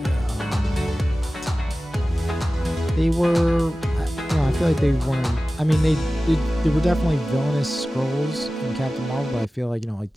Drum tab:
CC |----------------|----------------|----------------|x---------------|
RD |x---x---x---x---|x---x---x---x---|x---x---x---x---|----------------|
HH |--o---o---o---o-|--o---o---o---o-|--o---o---o---o-|----------------|
CP |----x-----x-x---|----x-------x---|----x-----x-x---|----------------|
SD |r--r------------|r--r------------|r--r------------|----------------|
BD |o---o---o---o---|o---o---o---o---|o---o---o---o---|o---------------|

CC |----------------|
RD |----------------|
HH |----------------|
CP |----------------|
SD |----------------|
BD |----------------|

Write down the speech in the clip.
um, they were, I, you know, I feel like they weren't. I mean, they did. They were definitely villainous Skrulls in Captain Marvel, but I feel like you know, like